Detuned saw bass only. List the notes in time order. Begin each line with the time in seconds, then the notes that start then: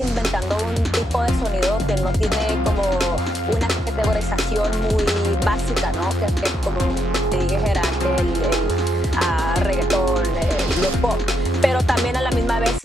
Already playing: F1
0.42 F2
1.02 E2
1.28 F1
2.32 C2
2.66 F1
3.18 F2
4.04 F1
4.56 F1
5.07 F2
5.42 F1
5.94 F2
6.80 F1
7.83 C2
8.18 F1
8.70 F2
9.56 F1
10.07 G#1
10.42 F1
10.94 F1
11.45 F2
12.32 F1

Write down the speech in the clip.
inventando un tipo de sonido que no tiene como una categorización muy básica, ¿no? Que, que como dijera que el, el uh, reggaetón, eh, lo pop, pero también a la misma vez